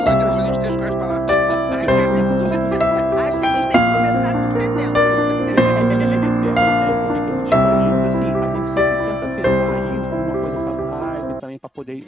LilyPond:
\new Staff \with { instrumentName = "Grand piano" } { \time 3/4 \key c \mixolydian \tempo 4 = 96 << { e''2 d''4 | c''4. e''4 g''8 | f''2 d''4 | c''4. f''4 r8 |
e''2 d''4 | c''2~ c''8 r8 | } \\ { \tuplet 3/2 { <c, c>8 g8 c'8 e'8 g'8 e'8 g'8 e'8 c'8 } | \tuplet 3/2 { <c, c>8 g8 c'8 e'8 g'8 e'8 g'8 e'8 c'8 } | \tuplet 3/2 { <bes,, bes,>8 bes8 c'8 d'8 bes'8 d'8 bes'8 d'8 c'8 } | \tuplet 3/2 { <bes,, bes,>8 bes8 c'8 d'8 bes'8 d'8 bes'8 d'8 c'8 } |
\tuplet 3/2 { <c, c>8 g8 c'8 e'8 g'8 e'8 g'8 e'8 c'8 } | \tuplet 3/2 { <c, c>8 g8 c'8 e'8 g'8 e'8 g'8 e'8 c'8 } | } >> }